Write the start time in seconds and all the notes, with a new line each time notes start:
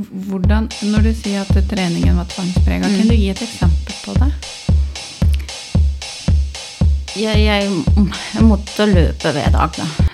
0.44 kick
0.71 open hi-hat
0.97 kick
1.24 open hi-hat
1.50 kick
1.77 open hi-hat
2.03 kick
2.30 open hi-hat
2.56 kick
2.83 open hi-hat
3.10 kick
3.36 open hi-hat
3.63 kick
3.89 open hi-hat
4.16 kick
4.42 open hi-hat
4.69 kick
4.95 open hi-hat
5.22 kick
5.49 open hi-hat
5.75 kick
6.02 open hi-hat
6.28 kick
6.55 open hi-hat
6.81 kick
7.08 open hi-hat
7.34 kick
7.61 open hi-hat
7.87 kick
8.14 open hi-hat
8.40 kick
8.67 open hi-hat
8.93 kick
9.20 open hi-hat
9.46 kick
9.73 open hi-hat
9.99 kick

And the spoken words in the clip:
hvordan, når du sier at treningen var tvangsprega, Mm. kan du gi et eksempel på det? Jeg, jeg, måtte løpe hver dag, da.